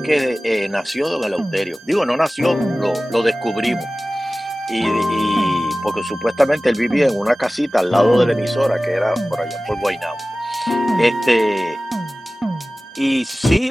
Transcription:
Already playing: hollow-body jazz guitar A#3 C4 F4 G4, synth texture G6
0.19 open hi-hat, cabasa
0.36 cabasa
0.55 cabasa
0.88 open hi-hat, cabasa
1.05 cabasa
1.22 open hi-hat, cabasa
1.38 mid tom
1.57 open hi-hat, cabasa
1.74 cabasa
1.92 open hi-hat, cabasa
2.26 open hi-hat, cabasa
2.39 hollow-body jazz guitar C3 A#3 C4 D#4, flute D5, cabasa
2.44 hollow-body jazz guitar G4
2.60 mid tom, cabasa
2.70 flute F5
2.77 flute D#5
2.95 open hi-hat, cabasa
3.11 flute F5, cabasa
3.31 cabasa
3.64 mid tom, open hi-hat, cabasa
3.81 flute G5, cabasa
3.99 open hi-hat, cabasa
4.33 open hi-hat, cabasa
4.50 cabasa
4.68 open hi-hat, cabasa
4.80 hollow-body jazz guitar F2 A3 D#4, flute C6
4.85 hollow-body jazz guitar G4
5.02 open hi-hat, cabasa
5.19 cabasa
5.36 mid tom, cabasa
5.71 open hi-hat, cabasa
5.88 cabasa
6.06 cabasa
6.40 open hi-hat, cabasa
6.57 cabasa
6.75 open hi-hat, cabasa
6.90 mid tom
7.09 open hi-hat, cabasa
7.26 cabasa
7.44 open hi-hat, cabasa
7.78 open hi-hat, cabasa
7.91 hollow-body jazz guitar A#2 A3 C4 D4, flute C5
7.95 hollow-body jazz guitar F4, cabasa
8.13 mid tom, cabasa
8.28 flute D5
8.47 open hi-hat, cabasa
8.64 cabasa
8.82 cabasa
9.16 mid tom, open hi-hat, cabasa
9.31 flute F5, cabasa
9.51 open hi-hat, cabasa
9.65 flute G5
9.85 open hi-hat, cabasa
10.00 flute A5, cabasa
10.19 open hi-hat, cabasa
10.35 flute A#5
10.54 open hi-hat, cabasa
10.67 hollow-body jazz guitar A#3 C4 F4, cabasa
10.72 hollow-body jazz guitar G4
10.88 mid tom, open hi-hat, cabasa
11.23 open hi-hat, cabasa
11.39 cabasa
11.57 open hi-hat, cabasa
11.91 mid tom, open hi-hat, cabasa
12.08 cabasa
12.26 open hi-hat, cabasa
12.42 mid tom
12.61 open hi-hat, cabasa
12.77 cabasa
12.95 open hi-hat, cabasa
13.29 open hi-hat, cabasa
13.44 fretless electric bass C2, hollow-body jazz guitar A#3 D4 D#4 G4, kick, crash, high bongo, cabasa

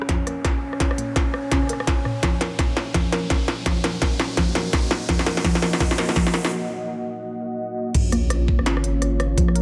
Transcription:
Already playing: analog synth pad A#3 F4, synth drone C#4, riser
0.02 cross-stick
0.09 synth pluck F3, kick, snare, closed hi-hat
0.27 synth pluck A#4, cross-stick, closed hi-hat
0.45 kick, cross-stick, snare, closed hi-hat
0.73 cross-stick
0.80 kick, snare, closed hi-hat
0.91 cross-stick
0.98 synth pluck A#3, closed hi-hat
1.16 kick, cross-stick, snare, closed hi-hat
1.34 cross-stick
1.52 synth pluck C#4, kick, snare, closed hi-hat
1.62 cross-stick
1.67 synth pluck A#4, cross-stick, closed hi-hat
1.73 cross-stick
1.80 cross-stick
1.87 kick, snare, closed hi-hat
2.05 synth pluck A#2, cross-stick
2.23 synth pluck F3, analog synth pad F#4 D#5 F#5, kick, snare, closed hi-hat
2.41 synth pluck A#4, snare, closed hi-hat
2.59 kick, snare, closed hi-hat
2.77 snare
2.94 synth pluck F3, kick, snare, closed hi-hat
3.12 synth pluck A#4, snare, closed hi-hat
3.30 kick, snare, closed hi-hat
3.48 snare
3.66 synth pluck F3, kick, snare, closed hi-hat
3.84 synth pluck A#4, snare, closed hi-hat
4.02 kick, snare, closed hi-hat
4.20 snare
4.37 synth pluck F3, kick, snare, closed hi-hat
4.55 synth pluck A#4, snare, closed hi-hat
4.73 kick, snare, closed hi-hat
4.91 snare
5.09 synth pluck F3, kick, snare, closed hi-hat
5.19 snare
5.26 synth pluck A#4, snare, closed hi-hat
5.37 snare
5.44 synth pluck F3, kick, snare, closed hi-hat
5.55 snare
5.62 synth pluck A#4, snare
5.73 snare
5.80 synth pluck F3, kick, snare, closed hi-hat
5.91 snare
5.98 synth pluck A#4, snare, closed hi-hat
6.09 snare
6.16 synth pluck F3, kick, snare, closed hi-hat
6.27 snare
6.34 synth pluck A#4, snare
6.45 snare
7.95 808-style bass A#1, analog synth pad A#3 C#4 F4 C#5, kick, closed hi-hat, crash, sub drop
8.12 synth pluck A#3, cross-stick, closed hi-hat
8.30 cross-stick, closed hi-hat
8.48 kick
8.59 808-style bass G#1, cross-stick
8.66 synth pluck C#4, snare, closed hi-hat
8.77 cross-stick
8.84 closed hi-hat
9.02 cross-stick, closed hi-hat
9.20 cross-stick, closed hi-hat
9.38 808-style bass A#1, synth pluck F3, kick, closed hi-hat
9.48 cross-stick
9.55 synth pluck A#4, closed hi-hat

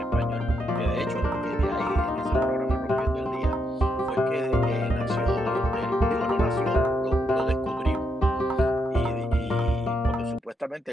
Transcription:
Already playing: kora C3 G3 C4 D#4 F4 G4
0.03 calabash click
0.12 kora A#2, calabash thump, calabash click
0.22 calabash click
0.32 kora F5
0.40 kora G5, calabash click
0.49 kora F5, calabash thump, calabash click
0.58 kora D#5, calabash click
0.68 kora F3 D5
0.76 kora D#5, calabash click
0.86 kora D5, calabash thump, calabash click
0.97 kora C5
1.07 kora A#4
1.14 kora C5, calabash click
1.22 kora D4 A#4, calabash thump, calabash click
1.32 kora C5, calabash click
1.41 kora A#4, calabash click
1.51 kora A4, calabash click
1.59 kora G4, calabash thump
1.68 kora F4, calabash click
1.78 kora A#3 A4, calabash click
1.87 kora G4, calabash click
1.96 kora F4, calabash thump
2.05 kora D#4, calabash click
2.18 kora F4
2.25 kora D#4
2.32 kora C3, calabash thump, calabash click
2.42 calabash click
2.69 kora G4, calabash thump, calabash click
2.89 kora C3 C4
2.98 calabash click
3.07 calabash thump, calabash click
3.26 kora C4, calabash click
3.35 calabash click
3.43 kora D#4, calabash thump, calabash click
3.53 calabash click
3.81 kora C4 G4, calabash thump
3.99 kora G4
4.08 calabash click
4.17 kora C3, calabash click
4.27 calabash click
4.35 calabash click
4.44 calabash click
4.53 kora A#2 F5, calabash thump, calabash click
4.62 kora D#5, calabash click
4.71 kora G5
4.81 kora F5
4.90 kora D#5, calabash thump, calabash click
5.00 kora D5
5.10 kora A#2 C5
5.17 kora A#4, calabash click
5.26 kora G4, calabash thump, calabash click
5.37 kora A4
5.46 kora A#3 F4, calabash click
5.55 kora G4, calabash click
5.64 kora A4, calabash thump, calabash click
5.73 kora A#4, calabash click
5.83 kora F4
5.92 kora G4
6.01 kora A#3 A4, calabash thump
6.11 kora A#4
6.21 kora F4
6.29 kora G4, calabash click
6.39 kora A#2 A4, calabash thump, calabash click
6.47 kora A#4
6.57 kora G4, calabash click
6.66 kora F4, calabash click
6.74 kora C3, calabash thump, calabash click
6.85 calabash click
7.11 kora G4, calabash thump, calabash click
7.29 kora C3 C4
7.40 calabash click
7.49 calabash thump, calabash click
7.66 kora C4, calabash click
7.77 calabash click
7.85 kora D#4, calabash thump, calabash click
7.95 calabash click
8.21 kora C4 G4, calabash thump
8.40 kora G4
8.50 calabash click
8.58 kora C3, calabash thump, calabash click
8.68 calabash click
8.78 calabash click
8.86 calabash click
8.95 kora A#2, calabash thump
9.05 calabash click
9.24 calabash click
9.31 kora F5, calabash thump, calabash click
9.50 kora A#2 A#4, calabash click
9.59 calabash click
9.68 calabash thump
9.86 kora A#3, calabash click
10.05 kora D5, calabash thump
10.14 calabash click
10.24 calabash click

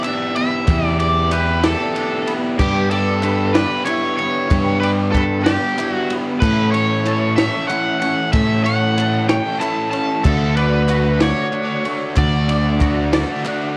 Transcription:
Already playing: overdriven electric guitar E3 G4 D5
0.03 overdriven electric guitar B3 D4 E4 G4 E5, clap, ride
0.36 overdriven electric guitar B3 E5, ride
0.52 clap
0.67 fingered electric bass E2, overdriven electric guitar E3 B3 E4 G4, kick, clap, ride
0.87 overdriven electric guitar D5
1.00 overdriven electric guitar E4 G4 D5, ride
1.31 overdriven electric guitar B3 E4 G4 B4, clap, ride
1.49 clap
1.62 overdriven electric guitar B3 E4 G4 A4 D5, snare, ride
1.81 clap
1.95 overdriven electric guitar B3 D4 E4 G4, ride
2.27 overdriven electric guitar B3, ride
2.44 clap
2.58 fingered electric bass G2, overdriven electric guitar G3 B3 D4 G4, kick, clap, crash
2.91 overdriven electric guitar D4 G4 A4 D5, ride
3.23 overdriven electric guitar B3 D4 G4 B4, clap, ride
3.39 clap
3.54 overdriven electric guitar B3 D4 G4 B4 D5, snare, ride
3.71 clap
3.85 overdriven electric guitar B3 D4 E4 G4 C#5, clap, ride
4.17 overdriven electric guitar B3 C#5, ride
4.35 clap
4.50 fingered electric bass G2, overdriven electric guitar G3 B3 D4 G4, kick, clap, ride
4.68 clap
4.80 overdriven electric guitar G4 B4 D5, clap, ride
4.85 overdriven electric guitar D4
5.12 overdriven electric guitar B3 D4 A4 B4, kick, clap, ride
5.17 overdriven electric guitar G4
5.44 overdriven electric guitar D4 G4 D5, snare, ride
5.49 overdriven electric guitar B3
5.64 clap
5.77 overdriven electric guitar B3 D4 E4 G4, clap, ride
5.92 overdriven electric guitar F#4
6.10 overdriven electric guitar B3, ride
6.40 fingered electric bass A2, overdriven electric guitar E3 A3 C#4 A4 B4, kick, clap, crash
6.72 overdriven electric guitar C#4 A4 C#5, ride
6.77 overdriven electric guitar A3
7.05 overdriven electric guitar E3 A3 C#4 A4, clap, ride
7.36 overdriven electric guitar E3 A3 C#4 A4 C#5 E5, snare, ride
7.55 clap
7.68 overdriven electric guitar E3 A3 C#4 E4 F#5, clap, ride
7.72 overdriven electric guitar A4
8.00 overdriven electric guitar C#4 F#5, ride
8.19 clap
8.33 fingered electric bass A2, overdriven electric guitar E3 A3 C#4 A4 E5, kick, clap, ride
8.64 overdriven electric guitar C#4 A4 C#5 F#5, ride
8.68 overdriven electric guitar A3
8.96 overdriven electric guitar E3 A3 C#4 A4, clap, ride
9.14 clap
9.28 overdriven electric guitar E3 A3 C#4 A4 C#5 G5, snare, ride
9.46 clap
9.60 overdriven electric guitar E3 A3 C#4 E4 A4 A5, clap, ride
9.91 overdriven electric guitar C#4 A5, ride
10.10 clap
10.24 fingered electric bass D2, overdriven electric guitar D3 A3 D4 A4, kick, clap, crash
10.28 overdriven electric guitar F#4
10.56 overdriven electric guitar D4 F#4 B4 D5, ride
10.88 overdriven electric guitar A3 D4 F#4, clap, ride
11.05 clap
11.20 overdriven electric guitar A3 D4 F#4 C#5 D5, snare, ride
11.51 overdriven electric guitar A3 D4 F#4, clap, ride
11.85 overdriven electric guitar A3, ride
12.01 clap
12.16 fingered electric bass D2, overdriven electric guitar D3 A3 D4 F#4 D5, kick, clap, ride
12.48 overdriven electric guitar D4 F#4 D5, clap, ride
12.65 clap
12.80 overdriven electric guitar A3 D4 F#4, kick, clap, ride
13.12 overdriven electric guitar A3 D4 F#4 D5, snare, ride
13.44 overdriven electric guitar A3 D4 F#4, clap, ride
13.62 clap

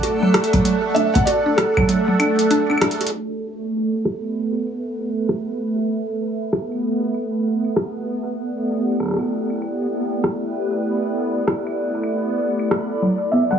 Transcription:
Already playing: synth texture A3 A4, analog synth pad A3 A4 D5 F#5, felt piano F#5
0.03 synth arpeggio sound F#4, closed hi-hat
0.22 synth arpeggio sound F#3
0.34 synth arpeggio sound A4, cross-stick, closed hi-hat
0.44 closed hi-hat
0.53 synth arpeggio sound F#3, kick, closed hi-hat
0.65 synth arpeggio sound F#3, closed hi-hat
0.95 synth arpeggio sound D4, felt piano E5, closed hi-hat
1.14 synth arpeggio sound A3, felt piano F#5, kick, closed hi-hat
1.25 synth arpeggio sound F#4, felt piano D5, closed hi-hat
1.46 synth arpeggio sound D4
1.56 felt piano A4, cross-stick, closed hi-hat
1.77 synth arpeggio sound F#3, kick, claves
1.89 synth arpeggio sound F#3, closed hi-hat
2.08 synth arpeggio sound F#3
2.20 synth arpeggio sound D4, closed hi-hat, claves
2.39 closed hi-hat
2.51 synth arpeggio sound D4, closed hi-hat
2.70 synth arpeggio sound D4, claves
2.78 synth arpeggio sound D4, cross-stick, closed hi-hat, claves
2.91 closed hi-hat
3.01 synth arpeggio sound F#4, closed hi-hat
3.07 closed hi-hat
3.13 synth texture B3 B4
3.83 analog synth pad E5
4.05 cross-stick, claves
4.24 claves
4.55 claves
4.67 claves
5.29 cross-stick
6.53 cross-stick, claves
6.72 claves
7.15 claves
7.65 claves
7.76 cross-stick
8.07 analog synth pad A3
8.43 analog synth pad D5
8.65 analog synth pad G4
8.72 analog synth pad E4
9.00 cross-stick, claves
9.03 cross-stick
9.06 cross-stick
9.08 cross-stick
9.11 cross-stick
9.14 cross-stick
9.16 cross-stick, claves
9.50 claves
9.62 claves
10.24 cross-stick
11.47 cross-stick, claves
11.67 claves
12.04 claves
12.59 claves
12.71 cross-stick
13.02 synth arpeggio sound F#3
13.29 analog synth pad B4, felt piano E5
13.33 synth arpeggio sound B3
13.38 analog synth pad F#3
13.51 synth arpeggio sound G3, felt piano F#5

